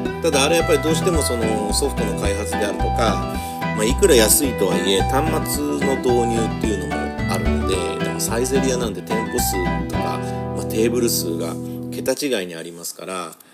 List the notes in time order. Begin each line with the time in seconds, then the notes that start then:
0.05 E2 B3 G4
0.32 E3 G3 B3 E4 B4 G5
0.48 B3
0.59 B1 B2 G4 E5
0.75 B3
0.86 E3 G3 B3 E4 B4 G5
1.01 G4 D5
1.13 E2 B3 E5
1.30 G3
1.41 E3 G3 B3 E4 B4 G5
1.57 G3 B3 E4
1.69 B1 B2 B3
1.84 E4
1.97 E3 G3 B3 E4 G4 B4 G5
2.12 E4
2.24 E2 B3 B4
2.52 E3 G3 B3 E4 G4 B4 G5 A5
2.67 E4
2.79 B1 B2 G3 G5
2.94 B3
3.06 E3 G3 B3 E4 B4 D5 G5
3.22 G4 E5
3.34 E2 B3 G5
3.61 E3 G3 B3 E4 B4 G5 B5
3.77 B3
3.89 B1 B2 G4
4.04 B3
4.16 E3 G3 B3 E4 B4 G5
4.31 B3 E4 G4
4.44 E2 B3 B4
4.59 G3
4.71 E3 G3 B3 E4 B4 G5 A5
4.87 G3
4.99 B1 B2 B3 G5
5.14 E4
5.26 E3 G3 B3 E4 G4 B4 D5 G5
5.41 B3 E4 E5
5.53 E2 B3
5.69 G3
5.81 E3 G3 B3 E4 G4 B4 G5 B5
5.96 B3 E4
6.08 B1 B2 G3 G5
6.23 B3
6.33 E3 G3 B3 E4 B4 C#5 D5 G5
6.37 E4
6.50 G4 E5
6.63 D2 D3 A3 A4
6.90 D3 A3 D4 F#4 D5 F#5
7.06 D4
7.18 C2 A2 A3 E5
7.33 D4
7.45 D2 D3 A3 D4 F#4 D5 F#5
7.60 D4 F#4 D5
7.72 E2 G3 G4 E5
7.88 E4
7.99 E3 G3 B3 E4 B4 G5
8.15 G4
8.27 B1 B2 G3
8.43 G4
8.55 E3 G3 B3 E4 B4 G5
8.70 E4
8.82 E2
9.10 E3 G3 B3 E4 B4 G5 B5
9.25 B3 E4 A5
9.38 B1 B2 G5
9.53 B5
9.65 E3 G3 B3 E4 B4 G5
9.80 B3 E4
9.92 E2 B2 E3 G3 B3 E4 B4 G5
9.97 E4 G4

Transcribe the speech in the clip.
ただあれやっぱりどうしてもそのソフトの開発であるとか、まあ、いくら安いとはいえ端末の導入っていうのもあるのででもサイゼリアなんで店舗数とか、まあ、テーブル数が桁違いにありますから、ま